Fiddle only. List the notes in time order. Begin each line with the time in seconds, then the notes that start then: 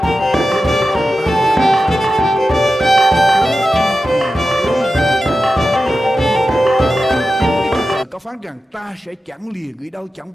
0.05 A#4
0.20 C5
0.34 D5
0.66 D5
0.95 A#4
1.28 A4
1.60 G4
1.91 A4
1.99 A4
2.12 A4
2.22 G4
2.38 C5
2.52 D5
2.82 G5
3.14 G5
3.45 E5
3.52 F5
3.65 E5
3.76 D5
4.07 C5
4.38 D5
4.67 C5
4.84 F5
4.99 G5
5.21 F5
5.28 E5
5.59 D5
5.75 C5
5.89 A#4
6.19 A4
6.36 A#4
6.49 C5
6.82 E5
6.90 F5
7.03 E5
7.12 G5
7.44 A#4
7.75 D5
7.96 E5